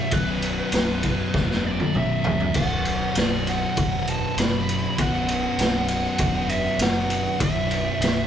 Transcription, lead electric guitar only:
0, 0, Header, 1, 2, 480
1, 0, Start_track
1, 0, Tempo, 607287
1, 92, Time_signature, 4, 2, 24, 8
1, 6531, End_track
2, 0, Start_track
2, 0, Title_t, "Lead electric guitar"
2, 0, Program_c, 0, 29
2, 0, Note_on_c, 0, 76, 94
2, 104, Note_on_c, 0, 71, 95
2, 110, Note_off_c, 0, 76, 0
2, 1270, Note_off_c, 0, 71, 0
2, 1315, Note_on_c, 0, 74, 89
2, 1552, Note_off_c, 0, 74, 0
2, 1553, Note_on_c, 0, 76, 90
2, 2017, Note_off_c, 0, 76, 0
2, 2020, Note_on_c, 0, 78, 99
2, 2510, Note_on_c, 0, 74, 89
2, 2513, Note_off_c, 0, 78, 0
2, 2750, Note_off_c, 0, 74, 0
2, 2751, Note_on_c, 0, 78, 83
2, 3237, Note_on_c, 0, 81, 93
2, 3238, Note_off_c, 0, 78, 0
2, 3467, Note_off_c, 0, 81, 0
2, 3470, Note_on_c, 0, 83, 93
2, 3957, Note_off_c, 0, 83, 0
2, 3959, Note_on_c, 0, 78, 98
2, 4634, Note_off_c, 0, 78, 0
2, 4657, Note_on_c, 0, 78, 91
2, 5134, Note_off_c, 0, 78, 0
2, 5137, Note_on_c, 0, 76, 85
2, 5382, Note_off_c, 0, 76, 0
2, 5390, Note_on_c, 0, 78, 90
2, 5828, Note_off_c, 0, 78, 0
2, 5871, Note_on_c, 0, 76, 87
2, 6531, Note_off_c, 0, 76, 0
2, 6531, End_track
0, 0, End_of_file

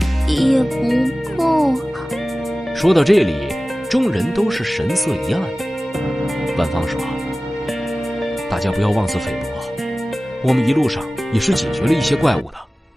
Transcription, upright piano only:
0, 0, Header, 1, 2, 480
1, 0, Start_track
1, 0, Key_signature, -3, "minor"
1, 0, Tempo, 697674
1, 250, Time_signature, 4, 2, 24, 8
1, 8544, End_track
2, 0, Start_track
2, 0, Title_t, "Upright piano"
2, 0, Program_c, 0, 0
2, 252, Note_on_c, 0, 36, 68
2, 256, Note_on_c, 0, 51, 61
2, 262, Note_on_c, 0, 58, 60
2, 265, Note_on_c, 0, 74, 74
2, 4064, Note_off_c, 0, 36, 0
2, 4066, Note_off_c, 0, 51, 0
2, 4069, Note_off_c, 0, 58, 0
2, 4070, Note_off_c, 0, 74, 0
2, 4089, Note_on_c, 0, 36, 67
2, 4091, Note_on_c, 0, 50, 65
2, 4097, Note_on_c, 0, 58, 63
2, 4099, Note_on_c, 0, 60, 73
2, 7902, Note_off_c, 0, 36, 0
2, 7903, Note_off_c, 0, 50, 0
2, 7906, Note_off_c, 0, 58, 0
2, 7907, Note_off_c, 0, 60, 0
2, 7929, Note_on_c, 0, 36, 68
2, 7935, Note_on_c, 0, 51, 62
2, 7942, Note_on_c, 0, 58, 64
2, 7943, Note_on_c, 0, 74, 78
2, 8544, Note_off_c, 0, 36, 0
2, 8544, Note_off_c, 0, 51, 0
2, 8544, Note_off_c, 0, 58, 0
2, 8544, Note_off_c, 0, 74, 0
2, 8544, End_track
0, 0, End_of_file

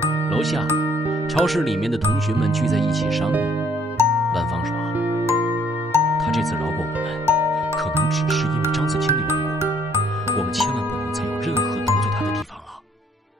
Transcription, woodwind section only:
0, 0, Header, 1, 2, 480
1, 0, Start_track
1, 0, Key_signature, -3, "major"
1, 0, Tempo, 663717
1, 26, Time_signature, 3, 2, 24, 8
1, 1466, Tempo, 651466
1, 4346, Tempo, 668151
1, 7226, Tempo, 648649
1, 9059, End_track
2, 0, Start_track
2, 0, Title_t, "Woodwind section"
2, 0, Program_c, 0, 71
2, 0, Note_on_c, 0, 70, 73
2, 26, Note_on_c, 0, 63, 56
2, 28, Note_on_c, 0, 55, 66
2, 1345, Note_off_c, 0, 55, 0
2, 1345, Note_off_c, 0, 63, 0
2, 1345, Note_off_c, 0, 70, 0
2, 1468, Note_on_c, 0, 56, 67
2, 1476, Note_on_c, 0, 63, 57
2, 1476, Note_on_c, 0, 72, 68
2, 2891, Note_off_c, 0, 56, 0
2, 2895, Note_off_c, 0, 63, 0
2, 2895, Note_off_c, 0, 72, 0
2, 2904, Note_on_c, 0, 53, 74
2, 2904, Note_on_c, 0, 62, 64
2, 2906, Note_on_c, 0, 70, 71
2, 4333, Note_off_c, 0, 53, 0
2, 4333, Note_off_c, 0, 62, 0
2, 4339, Note_on_c, 0, 63, 55
2, 4346, Note_on_c, 0, 55, 58
2, 5766, Note_off_c, 0, 70, 0
2, 5776, Note_off_c, 0, 63, 0
2, 5779, Note_off_c, 0, 55, 0
2, 5788, Note_on_c, 0, 63, 59
2, 5788, Note_on_c, 0, 67, 70
2, 5793, Note_on_c, 0, 53, 66
2, 7209, Note_off_c, 0, 63, 0
2, 7209, Note_off_c, 0, 67, 0
2, 7211, Note_off_c, 0, 53, 0
2, 7215, Note_on_c, 0, 51, 66
2, 7215, Note_on_c, 0, 59, 66
2, 7216, Note_on_c, 0, 68, 79
2, 8547, Note_off_c, 0, 59, 0
2, 8673, Note_on_c, 0, 60, 65
2, 9059, Note_off_c, 0, 51, 0
2, 9059, Note_off_c, 0, 60, 0
2, 9059, Note_off_c, 0, 68, 0
2, 9059, End_track
0, 0, End_of_file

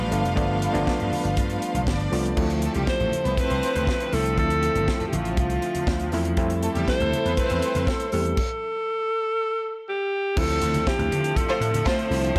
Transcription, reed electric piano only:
0, 0, Header, 1, 2, 480
1, 0, Start_track
1, 0, Tempo, 499584
1, 355, Time_signature, 4, 2, 24, 8
1, 11898, End_track
2, 0, Start_track
2, 0, Title_t, "Reed electric piano"
2, 0, Program_c, 0, 4
2, 0, Control_c, 0, 64, 127
2, 0, Note_on_c, 0, 53, 83
2, 0, Note_on_c, 0, 57, 76
2, 0, Note_on_c, 0, 59, 78
2, 0, Note_on_c, 0, 62, 89
2, 107, Note_off_c, 0, 53, 0
2, 107, Note_on_c, 0, 53, 76
2, 109, Note_off_c, 0, 57, 0
2, 109, Note_on_c, 0, 57, 78
2, 116, Note_off_c, 0, 59, 0
2, 116, Note_on_c, 0, 59, 80
2, 123, Note_off_c, 0, 62, 0
2, 123, Note_on_c, 0, 62, 92
2, 268, Note_off_c, 0, 53, 0
2, 269, Note_off_c, 0, 57, 0
2, 273, Note_off_c, 0, 59, 0
2, 276, Note_off_c, 0, 62, 0
2, 341, Note_on_c, 0, 53, 80
2, 345, Note_on_c, 0, 57, 76
2, 350, Note_on_c, 0, 59, 79
2, 355, Note_on_c, 0, 62, 90
2, 585, Note_off_c, 0, 53, 0
2, 587, Note_off_c, 0, 57, 0
2, 589, Note_off_c, 0, 59, 0
2, 592, Note_off_c, 0, 62, 0
2, 704, Note_on_c, 0, 53, 79
2, 704, Note_on_c, 0, 57, 78
2, 710, Note_on_c, 0, 59, 77
2, 712, Note_on_c, 0, 62, 95
2, 1342, Note_off_c, 0, 53, 0
2, 1342, Note_off_c, 0, 57, 0
2, 1345, Note_off_c, 0, 59, 0
2, 1346, Note_off_c, 0, 62, 0
2, 2034, Note_on_c, 0, 53, 83
2, 2037, Note_on_c, 0, 57, 78
2, 2043, Note_on_c, 0, 59, 81
2, 2046, Note_on_c, 0, 65, 86
2, 2195, Note_off_c, 0, 53, 0
2, 2196, Note_off_c, 0, 57, 0
2, 2199, Note_off_c, 0, 59, 0
2, 2201, Note_off_c, 0, 65, 0
2, 2273, Note_on_c, 0, 53, 81
2, 2277, Note_on_c, 0, 57, 75
2, 2282, Note_on_c, 0, 60, 73
2, 2286, Note_on_c, 0, 64, 92
2, 2294, Control_c, 0, 64, 0
2, 2454, Control_c, 0, 64, 127
2, 2908, Note_off_c, 0, 53, 0
2, 2910, Note_off_c, 0, 57, 0
2, 2913, Note_off_c, 0, 60, 0
2, 2915, Note_off_c, 0, 64, 0
2, 3955, Note_on_c, 0, 53, 64
2, 3959, Note_on_c, 0, 57, 69
2, 3965, Note_on_c, 0, 60, 59
2, 3971, Note_on_c, 0, 64, 74
2, 4117, Note_off_c, 0, 53, 0
2, 4119, Note_off_c, 0, 57, 0
2, 4122, Note_off_c, 0, 60, 0
2, 4125, Note_off_c, 0, 64, 0
2, 4201, Note_on_c, 0, 53, 78
2, 4205, Note_on_c, 0, 57, 63
2, 4211, Note_on_c, 0, 60, 63
2, 4214, Note_on_c, 0, 64, 74
2, 4834, Note_off_c, 0, 53, 0
2, 4836, Note_off_c, 0, 57, 0
2, 4838, Note_off_c, 0, 60, 0
2, 4840, Note_off_c, 0, 64, 0
2, 5884, Note_on_c, 0, 53, 84
2, 5888, Note_on_c, 0, 57, 73
2, 5893, Note_on_c, 0, 60, 81
2, 5897, Note_on_c, 0, 64, 95
2, 6043, Note_off_c, 0, 53, 0
2, 6044, Note_off_c, 0, 57, 0
2, 6047, Note_off_c, 0, 60, 0
2, 6049, Note_off_c, 0, 64, 0
2, 6123, Note_on_c, 0, 55, 85
2, 6126, Note_on_c, 0, 57, 76
2, 6130, Note_on_c, 0, 60, 85
2, 6137, Note_on_c, 0, 64, 95
2, 6139, Control_c, 0, 64, 0
2, 6304, Control_c, 0, 64, 127
2, 6754, Note_off_c, 0, 55, 0
2, 6756, Note_off_c, 0, 57, 0
2, 6758, Note_off_c, 0, 60, 0
2, 6761, Note_off_c, 0, 64, 0
2, 7807, Note_on_c, 0, 55, 78
2, 7812, Note_on_c, 0, 57, 57
2, 7815, Note_on_c, 0, 60, 58
2, 7817, Note_on_c, 0, 67, 77
2, 7964, Note_off_c, 0, 55, 0
2, 7966, Note_off_c, 0, 57, 0
2, 7967, Note_off_c, 0, 60, 0
2, 7968, Note_off_c, 0, 67, 0
2, 8059, Control_c, 0, 64, 0
2, 9958, Note_on_c, 0, 53, 73
2, 9959, Note_on_c, 0, 57, 63
2, 9964, Note_on_c, 0, 60, 71
2, 9972, Note_on_c, 0, 64, 84
2, 10116, Control_c, 0, 64, 127
2, 10587, Note_off_c, 0, 53, 0
2, 10587, Note_off_c, 0, 57, 0
2, 10590, Note_off_c, 0, 60, 0
2, 10594, Note_off_c, 0, 64, 0
2, 11627, Note_on_c, 0, 53, 73
2, 11630, Note_on_c, 0, 57, 64
2, 11635, Note_on_c, 0, 60, 61
2, 11642, Note_on_c, 0, 64, 89
2, 11787, Note_off_c, 0, 53, 0
2, 11788, Note_off_c, 0, 57, 0
2, 11791, Note_off_c, 0, 60, 0
2, 11794, Note_off_c, 0, 64, 0
2, 11898, End_track
0, 0, End_of_file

